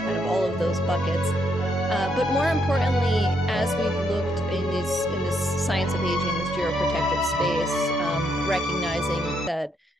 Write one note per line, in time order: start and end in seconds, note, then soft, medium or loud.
0.00 0.49 A1 medium
0.00 0.49 A2 medium
0.00 0.46 E5 medium
0.00 0.48 E5 loud
0.09 0.48 G#4 medium
0.48 3.45 F#1 medium
0.48 3.45 F#2 loud
0.48 0.87 A4 medium
0.48 1.62 C#5 loud
0.48 1.61 C#5 loud
0.87 1.24 B4 medium
1.26 1.63 A4 medium
1.61 2.01 C#5 medium
1.61 1.99 F#5 loud
1.61 2.00 F#5 loud
2.00 2.37 B4 medium
2.00 2.73 G#5 loud
2.00 2.75 G#5 loud
2.38 2.75 A4 medium
2.74 3.13 B4 medium
2.74 3.47 F#5 loud
2.74 3.50 F#5 medium
3.14 3.49 A4 medium
3.50 5.00 F1 medium
3.50 5.00 F2 medium
3.50 3.86 B4 medium
3.50 4.24 D5 loud
3.50 4.23 D5 loud
3.87 4.24 A4 medium
4.24 5.00 G#4 medium
4.24 5.83 C#5 medium
4.24 5.83 C#5 loud
5.00 6.57 F#1 medium
5.00 6.57 F#2 medium
5.00 5.83 A4 medium
5.83 6.22 B4 medium
5.83 6.57 C#6 loud
5.83 6.59 C#6 loud
6.21 6.59 C#5 medium
6.56 7.26 D2 medium
6.56 7.26 D3 medium
6.56 6.96 D5 loud
6.56 7.70 B5 loud
6.96 7.35 E5 medium
7.34 8.03 D2 medium
7.34 8.03 D3 medium
7.34 8.11 D5 medium
7.73 8.11 C#6 loud
7.73 8.12 C#6 medium
8.10 8.79 D2 medium
8.10 8.79 D3 medium
8.10 8.50 B4 medium
8.10 9.25 D6 loud
8.49 8.87 A4 medium
8.88 9.47 D2 medium
8.88 9.47 D3 medium
8.88 9.26 B4 medium
9.24 9.47 A4 medium
9.24 9.47 E6 loud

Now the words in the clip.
kind of all of those buckets. Uh, but more importantly, as we've looked in these in this science of aging, this geroprotective space, um, recognizing that